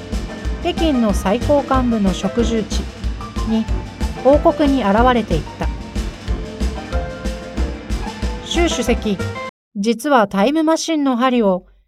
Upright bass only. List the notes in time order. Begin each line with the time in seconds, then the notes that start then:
0.13 F1
0.28 muted upright bass stroke
0.45 C2
0.61 D2
0.77 B1
0.93 muted upright bass stroke
1.09 C2
1.26 muted upright bass stroke
1.42 G2
1.58 muted upright bass stroke
1.74 A2
1.90 muted upright bass stroke
2.06 C3
2.22 A#2
2.39 C2
2.55 muted upright bass stroke
2.71 C2
2.87 muted upright bass stroke
3.04 G2
3.19 A2
3.36 F#1
3.53 muted upright bass stroke
3.68 G1
3.85 muted upright bass stroke
4.01 D2
4.16 muted upright bass stroke
4.33 E2
4.49 muted upright bass stroke
4.66 G2
4.82 F2
4.98 G1
5.15 muted upright bass stroke
5.31 G1
5.48 muted upright bass stroke
5.63 D2
5.79 E2
5.96 E1
6.12 muted upright bass stroke
6.28 F1
6.44 muted upright bass stroke
6.60 C2
6.76 muted upright bass stroke
6.92 D2
7.09 muted upright bass stroke
7.25 F2
7.41 A#1
7.57 C2
7.75 muted upright bass stroke
7.90 F1
8.07 muted upright bass stroke
8.22 G1
8.39 E2
8.55 B1
8.71 muted upright bass stroke
8.87 C2
9.04 muted upright bass stroke
9.20 G2
9.36 muted upright bass stroke